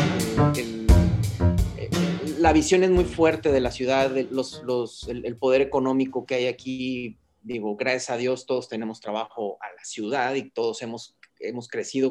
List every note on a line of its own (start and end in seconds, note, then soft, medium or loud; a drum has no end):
0.19 closed hi-hat medium
0.37 0.45 D3 medium
0.54 closed hi-hat medium
0.88 0.97 F2 medium
0.88 kick loud
0.88 closed hi-hat medium
1.23 closed hi-hat medium
1.40 1.48 F2 medium
1.58 kick medium
1.58 closed hi-hat medium
1.92 2.02 F3 medium
1.92 snare loud
1.92 closed hi-hat medium
2.27 closed hi-hat medium
2.45 2.53 D2 medium
2.62 closed hi-hat medium
2.96 3.04 D#2 medium
2.96 kick loud
2.96 closed hi-hat medium
3.31 closed hi-hat medium
3.48 3.56 D#2 medium
3.65 kick medium
3.65 closed hi-hat medium
3.99 4.08 D#3 medium
3.99 snare loud
3.99 closed hi-hat medium
4.33 closed hi-hat medium
4.53 4.61 D#3 medium
4.68 closed hi-hat medium
5.03 5.11 C2 medium
5.03 kick loud
5.03 closed hi-hat medium
5.37 closed hi-hat medium
5.55 5.63 C2 medium
5.72 kick medium
5.72 closed hi-hat medium
6.06 6.14 C3 medium
6.06 snare medium
6.24 snare medium
6.58 6.66 C3 medium
6.58 mid tom medium
6.76 mid tom medium
6.93 floor tom medium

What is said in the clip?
El, eh, la visión es muy fuerte de la ciudad, los, los, el, poder económico que hay aquí. Digo, gracias a Dios todos tenemos trabajo a la ciudad y todos hemos, hemos crecido